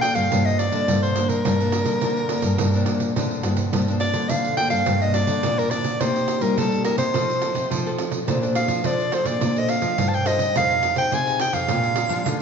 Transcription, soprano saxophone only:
0.01 0.16 G5 loud
0.15 0.47 F5 loud
0.46 0.60 D#5 medium
0.58 1.02 D5 medium
1.03 1.30 C5 medium
1.29 3.43 A#4 medium
4.00 4.31 D5 medium
4.29 4.56 F5 medium
4.57 4.69 G5 medium
4.70 5.03 F5 medium
5.02 5.15 D#5 medium
5.14 5.60 D5 medium
5.59 5.72 A#4 medium
5.71 6.02 D5 medium
6.00 6.43 C5 medium
6.41 6.59 A#4 medium
6.58 6.84 A4 medium
6.85 6.98 A#4 medium
6.98 7.94 C5 medium
8.56 8.87 F5 medium
8.86 9.15 D5 medium
9.14 9.28 C5 medium
9.26 9.59 D5 medium
9.58 9.71 D#5 medium
9.70 10.10 F5 medium
10.08 10.16 A5 medium
10.14 10.28 G5 medium
10.27 10.55 D#5 medium
10.57 10.96 F5 loud
10.98 11.15 G5 medium
11.14 11.40 G#5 medium
11.41 11.55 G5 medium
11.54 12.42 F5 medium

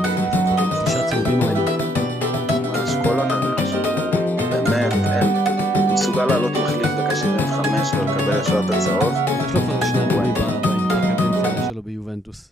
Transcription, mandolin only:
0.04 0.61 F#5 loud
0.57 0.84 D#5 medium
0.86 1.11 E5 medium
1.11 1.66 G5 loud
1.66 1.74 E5 medium
1.95 2.51 D5 medium
2.49 2.56 E5 medium
2.74 3.26 F5 medium
3.29 3.58 D#5 medium
3.58 3.84 D5 medium
3.84 4.63 D#5 medium
4.65 4.90 F5 medium
4.91 5.44 F#5 medium
5.46 5.98 F#5 loud
6.01 6.27 B4 medium
6.29 6.55 C#5 medium
6.55 6.84 D5 medium
6.83 7.09 F#5 medium
7.10 7.63 G#5 medium
7.64 8.15 G#5 medium
8.19 8.45 C#5 medium
8.46 8.72 D5 medium
8.72 9.00 E5 medium
9.01 9.27 F#5 medium
9.27 9.80 G#5 medium
9.81 10.33 G#5 loud
10.35 10.43 C#5 medium
10.63 10.92 D#5 loud
10.90 11.16 F5 medium
11.18 11.47 D#5 medium
11.45 11.70 F#5 medium

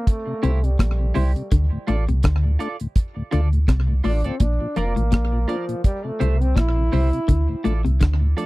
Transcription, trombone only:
0.00 0.10 A#3 medium
0.09 0.66 A3 medium
0.65 0.80 G3 medium
0.81 1.48 G3 medium
4.06 4.27 D4 medium
4.26 4.42 C4 medium
4.40 4.79 D4 medium
4.77 5.50 A#3 medium
5.49 5.84 F3 medium
5.85 6.07 G3 medium
6.05 6.42 A3 medium
6.41 6.58 C4 loud
6.56 7.65 E4 loud

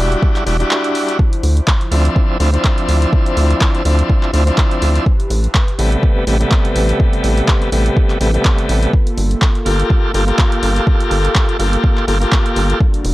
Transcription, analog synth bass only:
0.00 0.16 E1 medium
0.47 0.64 E1 loud
1.43 1.61 D2 medium
1.92 2.09 D2 loud
2.40 2.57 D2 loud
2.89 3.06 D2 medium
3.37 3.54 D2 medium
3.85 4.03 D2 medium
4.34 4.51 D2 medium
4.82 4.99 D2 medium
5.30 5.48 A1 loud
5.79 5.96 A1 medium
6.27 6.45 A1 medium
6.76 6.93 A1 medium
7.24 7.41 A1 loud
7.72 7.90 A1 medium
8.21 8.38 A1 medium
8.69 8.86 A1 medium
9.18 9.35 G1 loud
9.66 9.83 G1 medium
10.14 10.32 G1 loud
10.63 10.80 G1 medium
11.11 11.28 G1 loud
11.59 11.77 G1 medium
12.08 12.25 G1 loud
12.56 12.74 G1 medium
13.05 13.13 E1 medium

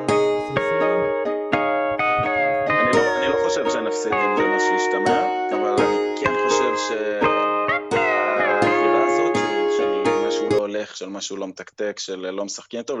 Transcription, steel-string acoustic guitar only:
0.08 2.90 G#4 medium
2.93 5.14 A#4 loud
5.06 5.80 F#4 medium
5.77 7.98 G#4 medium
7.91 8.61 F#4 medium
8.62 9.30 F4 medium
9.35 10.02 G#4 medium
10.05 10.46 A#4 medium
10.51 10.59 G#4 medium

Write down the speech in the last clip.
בסנסירו. כי בכל זאת יובנטוס... אני לא, אני לא חושב שנפסיד אם זה מה שישתמע, אבל אני כן חושב שהאווירה הזאת של, של משהו לא הולך, של משהו לא מתקתק, של לא משחקים טוב,